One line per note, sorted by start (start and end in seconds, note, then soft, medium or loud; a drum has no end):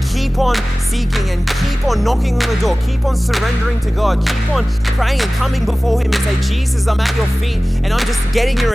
0.09 1.93 F1 medium
0.56 clap loud
1.14 clap soft
1.49 clap loud
1.95 3.79 A#1 medium
2.42 clap loud
3.35 clap loud
3.81 5.65 A1 medium
4.28 clap loud
4.86 clap soft
5.21 clap loud
5.67 7.51 C2 medium
6.14 clap loud
7.07 clap loud
7.53 8.71 F1 medium
8.00 clap loud
8.58 clap soft